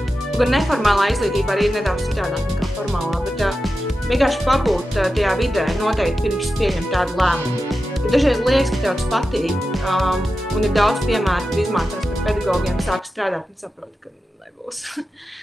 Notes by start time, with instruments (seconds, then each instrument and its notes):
Already playing: analog synth pad D3 B3 F#4
0.08 fm bass B1, analog polysynth D5, kick, closed hi-hat
0.21 closed hi-hat
0.33 fm bass B1, closed hi-hat
0.46 fm bass B1, closed hi-hat
0.59 fm bass B1, snare
0.71 closed hi-hat
0.84 fm bass E1, closed hi-hat
0.97 closed hi-hat
1.10 fm bass F#1, analog synth pad C#3 A3, analog polysynth B4, kick, closed hi-hat
1.23 closed hi-hat
1.35 fm bass F#1, analog polysynth A4, closed hi-hat
1.48 closed hi-hat
1.61 fm bass F#1, snare
1.73 closed hi-hat
1.86 fm bass F#1, analog polysynth B4, kick, closed hi-hat
1.99 fm bass F#1, closed hi-hat
2.11 fm bass F#1, analog polysynth C#5, kick, closed hi-hat
2.24 closed hi-hat
2.37 fm bass F#1, closed hi-hat
2.49 fm bass F#1, closed hi-hat
2.62 fm bass F#1, snare
2.75 closed hi-hat
2.88 fm bass F#1, closed hi-hat
3.01 closed hi-hat
3.13 fm bass E1, analog synth pad B2 B3 E4, analog polysynth B4, kick, closed hi-hat
3.26 closed hi-hat
3.39 fm bass E1, analog polysynth A4, closed hi-hat
3.51 closed hi-hat
3.64 fm bass E1, snare
3.77 closed hi-hat
3.89 fm bass E1, analog polysynth B4, kick, closed hi-hat
4.02 fm bass E1, closed hi-hat
4.15 fm bass E1, analog polysynth D5, kick, closed hi-hat
4.27 closed hi-hat
4.40 fm bass E1, closed hi-hat
4.53 fm bass E1, closed hi-hat
4.66 fm bass E1, snare
4.78 closed hi-hat
4.91 fm bass F#1, closed hi-hat
5.04 closed hi-hat
5.17 fm bass E1, analog polysynth B4, kick, closed hi-hat
5.29 closed hi-hat
5.42 fm bass E1, analog polysynth A4, kick, closed hi-hat
5.55 closed hi-hat
5.67 fm bass E1, analog polysynth G#4, snare
5.80 closed hi-hat
5.93 fm bass E1, kick, closed hi-hat
6.05 fm bass E1, closed hi-hat
6.18 fm bass E1, analog polysynth G#4, kick, closed hi-hat
6.31 closed hi-hat
6.43 fm bass E1, closed hi-hat
6.56 fm bass E1, closed hi-hat
6.69 fm bass E1, analog polysynth B4, snare
6.82 closed hi-hat
6.94 fm bass A1, kick, closed hi-hat
7.07 closed hi-hat
7.13 analog polysynth C#5
7.20 fm bass B1, analog synth pad D3 B3 F#4, synth arpeggio sound D3, analog polysynth B4, kick, crash
7.33 synth arpeggio sound B3, closed hi-hat
7.45 fm bass B2, analog polysynth D4 F#4 B4, synth arpeggio sound F#4, closed hi-hat
7.58 analog polysynth D4 F#4 A4 B4, closed hi-hat
7.71 fm bass B1, synth arpeggio sound F#4, analog polysynth B4, snare
7.83 synth arpeggio sound B3, analog polysynth C#5, closed hi-hat
7.96 fm bass B1, synth arpeggio sound D3, analog polysynth D4 F#4 B4, kick, closed hi-hat
8.09 fm bass B1, synth arpeggio sound B3, analog polysynth D4 F#4 B4, closed hi-hat
8.21 fm bass B1, synth arpeggio sound F#4, analog polysynth B4, kick, closed hi-hat
8.34 closed hi-hat
8.47 fm bass B1, analog polysynth D4 F#4 B4, synth arpeggio sound F#4, closed hi-hat
8.59 fm bass B1, synth arpeggio sound B3, analog polysynth D4 F#4 B4, closed hi-hat
8.72 fm bass B1, synth arpeggio sound D3, analog polysynth D5, snare
8.85 synth arpeggio sound B3, closed hi-hat
8.98 fm bass E1, analog polysynth D4 F#4 B4, closed hi-hat
9.11 synth arpeggio sound D5, closed hi-hat
9.23 fm bass F#1, analog synth pad C#3 A3, synth arpeggio sound F#3, kick, closed hi-hat
9.36 synth arpeggio sound C#4, closed hi-hat
9.49 fm bass F#2, analog polysynth C#4 F#4 A4 B4, synth arpeggio sound A4, closed hi-hat
9.61 analog polysynth C#4 F#4 A4, closed hi-hat
9.74 fm bass F#1, synth arpeggio sound A4, analog polysynth C#5, snare
9.87 synth arpeggio sound C#4, closed hi-hat
9.99 fm bass F#1, synth arpeggio sound F#3, analog polysynth C#4 F#4 A4 C#5, kick, closed hi-hat
10.12 fm bass F#1, synth arpeggio sound C#4, analog polysynth C#4 F#4 A4, closed hi-hat
10.25 fm bass F#1, analog polysynth A4, synth arpeggio sound A4, kick, closed hi-hat
10.37 closed hi-hat
10.50 fm bass F#1, analog polysynth C#4 F#4 A4, synth arpeggio sound A4, closed hi-hat
10.63 fm bass F#1, analog polysynth C#4 F#4 G#4, synth arpeggio sound C#4, closed hi-hat
10.69 analog polysynth C#5
10.76 fm bass F#1, synth arpeggio sound F#3, analog polysynth B4, snare
10.88 synth arpeggio sound C#4, closed hi-hat
11.01 fm bass F#1, analog polysynth C#4 F#4 A4, closed hi-hat
11.14 synth arpeggio sound F#5, closed hi-hat
11.27 fm bass E1, analog synth pad B2 G#3 E4, synth arpeggio sound E3, analog polysynth B4, kick, closed hi-hat
11.40 synth arpeggio sound B3, closed hi-hat
11.52 fm bass E2, analog polysynth B3 E4 G#4, synth arpeggio sound G#4, closed hi-hat
11.65 analog polysynth B3 E4 G#4 A4, closed hi-hat
11.77 fm bass E1, synth arpeggio sound G#4, analog polysynth B4, snare
11.90 synth arpeggio sound B3, analog polysynth C#5, closed hi-hat
12.03 fm bass E1, synth arpeggio sound E3, analog polysynth B3 E4 G#4 B4, kick, closed hi-hat
12.15 fm bass E1, analog polysynth B3 E4 G#4, synth arpeggio sound B3, closed hi-hat
12.28 fm bass E1, synth arpeggio sound G#4, analog polysynth B4, kick, closed hi-hat
12.41 closed hi-hat
12.53 fm bass E1, analog polysynth B3 E4 G#4, synth arpeggio sound G#4, closed hi-hat
12.66 fm bass E1, synth arpeggio sound B3, analog polysynth B3 E4 G#4, closed hi-hat
12.79 fm bass E1, synth arpeggio sound E3, analog polysynth C#5, snare
12.92 synth arpeggio sound B3, closed hi-hat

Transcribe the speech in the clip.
Gan neformālā izglītība arī ir nedaudz citādāk nekā formālā, bet vienkārši pabūt tajā vidē noteikti pirms pieņemt tādu lēmumu. Jo dažreiz liekas, ka tev tas patīk, um, un ir daudz piemēru, kur izmācās par pedagogiem, sāk strādāt un saprot, ka nebūs.